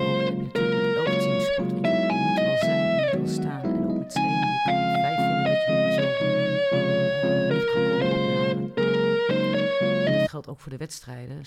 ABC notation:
X:1
M:4/4
L:1/8
Q:"Swing 16ths" 1/4=117
K:Gblyd
V:1 name="Lead electric guitar"
c z B2 d2 z =e | ^g ^d =e2 z4 | a a f f2 e2 d- | d4- d B2 c- |
c z B2 c d2 e |]
V:2 name="Tine electric piano" clef=bass
[D,G,A,B,F] z [D,G,A,B,F] z [D,G,A,B,F] z [D,G,A,B,F] [^F,^G,=B,^D=E]- | [^F,^G,=B,^D=E] z [=E,F,G,B,E] z [^D,F,G,B,^F] ^f [F,G,B,DE=e] ^d | [D,F,A,CE] z [D,F,A,CF] z [D,F,A,CF] z [D,F,A,CF] z | [C,D,F,A,E] z [C,D,F,A,F] z [D,F,A,CF] z [D,F,A,CF] [D,G,A,B,F]- |
[D,G,A,B,F] z [D,G,A,B,A] z [D,G,A,B,E] z [D,G,A,B,F] [C,D,F,A,E] |]